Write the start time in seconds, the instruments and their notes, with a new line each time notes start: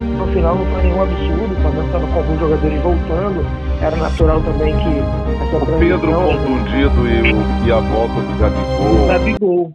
Already playing: sub bass C2, synth drone D3 G3 G4 A#4, french horn section G4 A#4, viola section A#4, violin section G5
0.00 analog synth bass C2, cello section A#3, synth pluck A#3, violin section D5
0.12 double bass section C2, analog synth bass C3, viola section D4, synth pluck D4
0.25 double bass section C2, analog synth bass C2, synth pluck G3, viola section G4, taiko
0.38 double bass section C2, analog synth bass C2, viola section A#3, synth pluck G4
0.51 double bass section C2, analog synth bass C3, cello section D4, synth pluck D4, viola section D4
0.64 double bass section C2, analog synth bass C2, viola section A#3, synth pluck A#3
0.77 double bass section C2, analog synth bass C2, synth pluck G3, viola section G4, taiko
0.92 analog synth bass C2
1.04 double bass section C2, analog synth bass C2, viola section D4, synth pluck G4
1.17 double bass section C2, analog synth bass C2, synth pluck G3, viola section G4, taiko
1.31 double bass section C2, analog synth bass C2, viola section A#3, synth pluck G4
1.44 analog synth bass C2
1.56 double bass section C2, analog synth bass C2, synth pluck C3, synth drone D#3 C5, cello section C4, viola section D#4 C5, french horn section D5, violin section G5, taiko, reverse cymbal
1.70 double bass section C2, analog synth bass C2, synth pluck C4, viola section C4
1.83 double bass section C2, analog synth bass C3, synth pluck G3, viola section D4
1.97 analog synth bass C2, double bass section C2, viola section C4, synth pluck C4
2.09 double bass section C2, analog synth bass C2, synth pluck C3, viola section D#4, taiko
2.23 analog synth bass C2, double bass section C2, viola section C4, synth pluck C4
2.36 analog synth bass C2, double bass section C2, synth pluck D#3, viola section D4
2.49 analog synth bass C2, double bass section C2, synth pluck C3, viola section D#4, taiko
2.63 analog synth bass C2, double bass section C2, synth pluck D#3, viola section C4
2.76 double bass section C2, analog synth bass C3, synth pluck G3, viola section D4
2.88 double bass section C2, analog synth bass C2, synth pluck C3, viola section D#4, taiko
3.02 analog synth bass C2, double bass section C2, synth pluck C4, viola section C4
3.16 double bass section C2, analog synth bass C3, synth pluck G3, viola section D4
3.29 double bass section C2, analog synth bass C2, synth pluck D#3, viola section C4
3.41 double bass section C2, analog synth bass C2, synth pluck C3, viola section D#4, taiko
3.55 analog synth bass C2
3.67 analog synth bass C2, double bass section C2, synth pluck C4, viola section D4
3.80 double bass section C2, analog synth bass C2, synth pluck C3, viola section D#4, taiko
3.92 double bass section C2, analog synth bass C2, viola section C4, synth pluck C4
4.08 analog synth bass C2
4.19 analog synth bass C2, sub bass C2, double bass section C2, cello section C3, viola section D#3 D#4, synth drone D#3 C4 D#4 C5, french horn section G#3, synth pluck G#3, violin section G#4 G#5, taiko, impact
4.32 cello section C3, analog synth bass C3, viola section D#3 D#4, synth pluck D#4, taiko low
4.46 analog synth bass C2, double bass section C2, cello section C3, viola section D#3 D#4, synth pluck C4
4.60 analog synth bass C2, cello section C3, viola section D#3 D#4, synth pluck G#4
4.72 analog synth bass C2, double bass section C2, cello section C3, viola section D#3 D#4, synth pluck G#3
4.85 analog synth bass C2, cello section C3, viola section D#3 D#4, synth pluck C4
4.98 double bass section C2, cello section C3, analog synth bass C3, viola section D#3 D#4, synth pluck D#4, taiko low
5.12 analog synth bass C3, cello section C3, viola section D#3 D#4, synth pluck D#4
5.24 analog synth bass C2, double bass section C2, cello section C3, viola section D#3 D#4, synth pluck G#3, french horn section A#3, violin section A#4 A#5
5.39 analog synth bass C2
5.52 double bass section C2, cello section C3, analog synth bass C3, viola section D#3 D#4, synth pluck D#4
5.65 cello section C3, analog synth bass C3, viola section D#3 D#4, synth pluck D#4
5.77 analog synth bass C2, double bass section C2, cello section C3, viola section D#3 D#4, french horn section G#3, synth pluck G#3, violin section G#4 G#5, taiko
5.91 analog synth bass C3, cello section C3, viola section D#3 D#4, synth pluck D#4
6.05 analog synth bass C3
6.17 cello section C3, analog synth bass C3, viola section D#3 D#4, synth pluck D#4
6.30 analog synth bass C2, double bass section C2, cello section C3, viola section D#3 D#4, synth pluck G#3, taiko
6.43 analog synth bass C2, cello section C3, viola section D#3 D#4, synth pluck C4
6.57 analog synth bass C2, double bass section C2, cello section C3, viola section D#3 D#4, synth pluck C4
6.70 analog synth bass C2, cello section C3, viola section D#3 D#4, synth pluck C4
6.83 analog synth bass C2, double bass section C2, cello section C3, synth pluck C3, french horn section G3, synth drone G3, viola section G3 D#4, violin section G4 G5, taiko
6.96 analog synth bass C3, cello section C3, viola section G3 D#4, synth pluck G3, taiko low
7.09 analog synth bass C2, double bass section C2, cello section C3, synth pluck D#3, viola section G3 D#4
7.23 analog synth bass C2, cello section C3, viola section G3 D#4, synth pluck C4
7.35 analog synth bass C2, double bass section C2, cello section C3, synth pluck C3, viola section G3 D#4
7.49 analog synth bass C2, cello section C3, synth pluck D#3, viola section G3 D#4
7.62 double bass section C2, analog synth bass C3, cello section C3, viola section G3 D#4, synth pluck G3, taiko low
7.75 cello section C3, analog synth bass C3, viola section G3 D#4, synth pluck G3
7.88 analog synth bass C2, double bass section C2, cello section C3, synth pluck C3, viola section G3 D#4
8.02 analog synth bass C2
8.15 double bass section C2, cello section C3, analog synth bass C3, synth pluck G3, viola section G3 D#4
8.27 cello section C3, analog synth bass C3, viola section G3 D#4, synth pluck G3
8.40 double bass section C2, analog synth bass C2, cello section C3, synth pluck C3, viola section G3 D#4, french horn section C4, violin section C5 C6, taiko
8.54 cello section C3, analog synth bass C3, synth pluck G3, viola section G3 D#4
8.68 analog synth bass C3
8.80 cello section C3, analog synth bass C3, viola section G3 D#4, synth pluck G3
8.93 double bass section C2, analog synth bass C2, cello section C3, synth pluck C3, viola section G3 D#4, taiko
9.06 analog synth bass C2, cello section C3, synth pluck D#3, viola section G3 D#4
9.19 double bass section C2, analog synth bass C2, cello section C3, synth pluck D#3, viola section G3 D#4
9.32 analog synth bass C2, cello section C3, synth pluck D#3, viola section G3 D#4